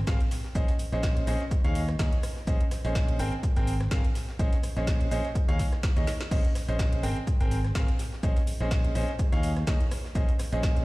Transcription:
0.07 fingered electric bass G#1, grand piano C4 G#4 A#4 F5, kick, snare, closed hi-hat, shaker
0.21 closed hi-hat
0.31 snare, open hi-hat, shaker
0.44 snare
0.55 fingered electric bass A#1, grand piano C#4 G#4 C5 D#5, kick, closed hi-hat, shaker
0.68 closed hi-hat
0.79 open hi-hat, shaker
0.92 fingered electric bass A#1, grand piano C#4 G#4 C5 D#5, snare, closed hi-hat
1.03 kick, snare, closed hi-hat, shaker
1.17 closed hi-hat
1.27 fingered electric bass A#1, grand piano C#4 G#4 C5 D#5, open hi-hat, shaker
1.40 snare, closed hi-hat
1.51 kick, closed hi-hat, shaker
1.64 fingered electric bass D#2, grand piano D#4 G#4 C#5 F5, closed hi-hat
1.75 open hi-hat, shaker
1.89 cross-stick, snare, closed hi-hat
1.99 fingered electric bass D#2, grand piano D#4 G#4 C#5 D#5, kick, snare, closed hi-hat, shaker
2.13 closed hi-hat
2.23 cross-stick, open hi-hat, shaker
2.37 snare
2.47 fingered electric bass A#1, grand piano C#4 G#4 C5 D#5, kick, closed hi-hat, shaker
2.61 closed hi-hat
2.71 cross-stick, snare, open hi-hat, shaker
2.84 fingered electric bass A#1, grand piano C#4 G#4 C5 D#5, closed hi-hat
2.95 kick, snare, closed hi-hat, shaker
3.08 closed hi-hat
3.19 fingered electric bass G#1, grand piano C4 G#4 A#4 G5, open hi-hat, shaker
3.32 closed hi-hat
3.43 kick, closed hi-hat, shaker
3.56 fingered electric bass G#1, grand piano C4 G#4 A#4 G5, closed hi-hat
3.67 open hi-hat, shaker
3.80 cross-stick, snare, closed hi-hat
3.91 fingered electric bass G#1, grand piano C4 G#4 A#4 F5, kick, snare, closed hi-hat, shaker
4.05 closed hi-hat
4.15 snare, open hi-hat, shaker
4.29 snare
4.39 fingered electric bass A#1, grand piano C#4 G#4 C5 D#5, kick, closed hi-hat, shaker
4.53 closed hi-hat
4.63 cross-stick, open hi-hat, shaker
4.76 fingered electric bass A#1, grand piano C#4 G#4 C5 D#5, snare, closed hi-hat
4.87 kick, snare, closed hi-hat, shaker
5.01 closed hi-hat
5.11 fingered electric bass A#1, grand piano C#4 G#4 C5 D#5, open hi-hat, shaker
5.25 snare, closed hi-hat
5.35 kick, closed hi-hat, shaker
5.48 fingered electric bass D#2, grand piano D#4 G#4 C#5 F5, closed hi-hat
5.59 kick, snare, open hi-hat, shaker
5.73 cross-stick, snare, closed hi-hat
5.83 kick, snare, closed hi-hat, shaker
5.96 fingered electric bass D#2, grand piano D#4 G#4 C#5 D#5, closed hi-hat
6.07 snare, open hi-hat, shaker
6.21 snare, closed hi-hat
6.31 fingered electric bass A#1, grand piano C#4 G#4 C5 D#5, kick, closed hi-hat, crash, shaker
6.45 closed hi-hat
6.55 cross-stick, snare, open hi-hat, shaker
6.68 fingered electric bass A#1, grand piano C#4 G#4 C5 D#5, closed hi-hat
6.79 kick, snare, closed hi-hat, shaker
6.93 closed hi-hat
7.03 fingered electric bass G#1, grand piano C4 G#4 A#4 G5, open hi-hat, shaker
7.17 closed hi-hat
7.27 kick, closed hi-hat, shaker
7.40 fingered electric bass G#1, grand piano C4 G#4 A#4 G5, closed hi-hat
7.51 open hi-hat, shaker
7.64 cross-stick, snare, closed hi-hat
7.75 grand piano C4 G#4 A#4 F5, kick, snare, closed hi-hat, shaker
7.88 closed hi-hat
7.99 snare, open hi-hat, shaker
8.13 snare
8.23 fingered electric bass A#1, grand piano C#4 G#4 C5 D#5, kick, closed hi-hat, shaker
8.36 closed hi-hat
8.47 open hi-hat, shaker
8.60 fingered electric bass A#1, grand piano C#4 G#4 C5 D#5, snare
8.71 kick, snare, closed hi-hat, shaker
8.84 closed hi-hat
8.95 fingered electric bass A#1, grand piano C#4 G#4 C5 D#5, open hi-hat, shaker
9.08 snare, closed hi-hat
9.19 kick, closed hi-hat, shaker
9.32 fingered electric bass D#2, grand piano D#4 G#4 C#5 F5, closed hi-hat
9.43 open hi-hat, shaker
9.56 cross-stick, snare
9.67 grand piano D#4 G#4 C#5 D#5, kick, snare, closed hi-hat, shaker
9.81 closed hi-hat
9.91 cross-stick, open hi-hat, shaker
10.04 snare
10.15 fingered electric bass A#1, grand piano C#4 G#4 C5 D#5, kick, closed hi-hat, shaker
10.29 closed hi-hat
10.39 cross-stick, snare, open hi-hat, shaker
10.52 fingered electric bass A#1, grand piano C#4 G#4 C5 D#5, closed hi-hat
10.63 kick, snare, closed hi-hat, shaker
10.77 closed hi-hat

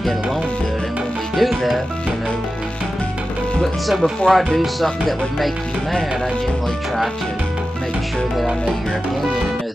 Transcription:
0.04 upright bass G1, grand piano F#4 F#5 F#6, high bongo, high conga, short guiro
0.24 high bongo, high conga, high timbale, long guiro
0.42 grand piano B3 B4 B5, high bongo, high conga, high timbale
0.59 upright bass D2, high bongo, low bongo, high conga, short guiro
0.79 grand piano D4 D5 D6, high bongo, high conga, short guiro
0.97 high bongo, high conga, high timbale, long guiro
1.15 grand piano A3 A4 A5, high conga, high timbale
1.33 grand piano F#4 F#5 F#6, high bongo, high conga, high timbale, short guiro
1.52 upright bass E2, grand piano B3 B4 B5, high conga, low conga, high timbale, short guiro
1.70 high bongo, high conga, low conga, high timbale, long guiro
1.89 grand piano E4 E5 E6, high conga
2.06 upright bass A1, high bongo, low bongo, high conga, high timbale, short guiro
2.25 grand piano A3 A4 A5, high conga, high timbale, short guiro
2.44 grand piano E3 E4 E5, high bongo, high conga, long guiro
2.62 high conga, high timbale
2.81 grand piano G3 G4 G5, high bongo, high conga, high timbale, short guiro
2.93 high bongo
2.99 upright bass G1, grand piano F#4 F#5 F#6, high conga, short guiro
3.17 low bongo, high conga, high timbale, long guiro
3.30 low bongo
3.36 grand piano B3 B4 B5, high conga, high timbale
3.42 low bongo
3.54 upright bass D2, high conga, low timbale, short guiro
3.67 low bongo
3.73 grand piano D4 D5 D6, high conga, short guiro
3.79 low bongo
3.91 high bongo, high conga, high timbale, long guiro
4.09 grand piano A3 A4 A5, high conga, high timbale
4.27 grand piano F#4 F#5 F#6, high bongo, high conga, high timbale, short guiro
4.45 upright bass E2, grand piano B3 B4 B5, high conga, low conga, high timbale, short guiro
4.64 high bongo, high conga, low conga, high timbale, long guiro
4.83 grand piano E4 E5 E6, high conga
5.00 upright bass A1, high bongo, low bongo, high conga, high timbale, short guiro
5.19 grand piano A3 A4 A5, high conga, high timbale, short guiro
5.37 grand piano E3 E4 E5, high bongo, high conga, long guiro
5.56 high conga, high timbale
5.74 grand piano G3 G4 G5, high bongo, high conga, high timbale, short guiro
5.92 upright bass G1, grand piano F#4 F#5 F#6, high bongo, high conga, short guiro
6.11 high bongo, high conga, high timbale, long guiro
6.29 grand piano B3 B4 B5, high bongo, high conga, high timbale
6.47 upright bass D2, high bongo, low bongo, high conga, low timbale, short guiro
6.66 grand piano D4 D5 D6, high bongo, high conga, short guiro
6.84 high bongo, high conga, high timbale, long guiro
7.03 grand piano A3 A4 A5, high conga, high timbale
7.21 grand piano F#4 F#5 F#6, high bongo, high conga, high timbale, short guiro
7.39 upright bass E2, grand piano B3 B4 B5, high conga, low conga, high timbale, short guiro
7.57 high bongo, high conga, high timbale, long guiro
7.76 grand piano E4 E5 E6, high conga
7.94 upright bass A1, high bongo, low bongo, high conga, high timbale, low timbale, short guiro
8.12 grand piano A3 A4 A5, high conga, high timbale, short guiro
8.31 grand piano E3 E4 E5, high bongo, high conga, long guiro
8.49 high conga, high timbale
8.67 grand piano G3 G4 G5, high bongo, high conga, high timbale, short guiro
8.86 upright bass G1, grand piano F#4 F#5 F#6, high bongo, high conga, short guiro
8.92 high timbale
9.04 high bongo, high conga, low timbale, long guiro
9.16 low timbale
9.23 grand piano B3 B4 B5, trumpet section G4 B4, high bongo, high conga
9.40 upright bass D2, high bongo, high conga, low timbale, short guiro

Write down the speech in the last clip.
get along good. And when we do that, you know, we. But so before I do something that would make you mad, I generally try to make sure that I know your opinion and know